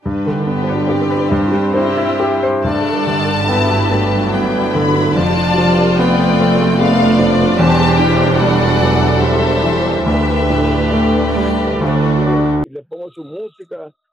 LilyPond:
<<
  \new Staff \with { instrumentName = "Violin section" } { \time 3/4 \key g \major \tempo 4 = 71 b'8 b'8 d''8 c''8 c''8. r16 | a''2 g''8 b''8 | a''4 g''4 f''8 d''8 | a''8 g''8 fis''4 e''4 |
e''4 d''4. r8 | }
  \new Staff \with { instrumentName = "Violin section" } { \time 3/4 \key g \major << { g'2 g'8. r16 | d''4 b'4 b'4 | d''4 d''4 d''4 | c''4 d''4 c''4 |
b'2 a'8. r16 | } \\ { r2. | a'4 g'4 e'4 | f'2 f'4 | g'4 a'2 |
g'2 fis'8. r16 | } >> }
  \new Staff \with { instrumentName = "Viola section" } { \time 3/4 \key g \major << { r2. | d'4 e'8 d'4. | d'4 b8 c'8 d'4~ | d'2. |
d'2 d'8. r16 | } \\ { d'4 c'4 e'8. r16 | a8 g8 fis2 | f8 g8 a2 | g4 fis8 e8 g4 |
a2 a8. r16 | } >> }
  \new Staff \with { instrumentName = "Grand piano" } { \clef bass \time 3/4 \key g \major g,16 d16 b16 d'16 g'16 b'16 g,16 g16 c'16 e'16 g'16 c''16 | g,8 d8 b8 a8 b8 d8 | f,8 f8 b8 a8 b8 f8 | e,8 e8 g8 fis8 g8 e8 |
d,8 a,8 a8 g8 d,8 <d' fis'>8 | }
  \new Staff \with { instrumentName = "Cello section" } { \clef bass \time 3/4 \key g \major g,2~ g,8. r16 | g,2. | f,2. | e,2. |
d,2 d,8. r16 | }
  \new Staff \with { instrumentName = "Double bass section" } { \clef bass \time 3/4 \key g \major r2. | g,,2. | f,,2. | e,,2. |
d,2 d,8. r16 | }
>>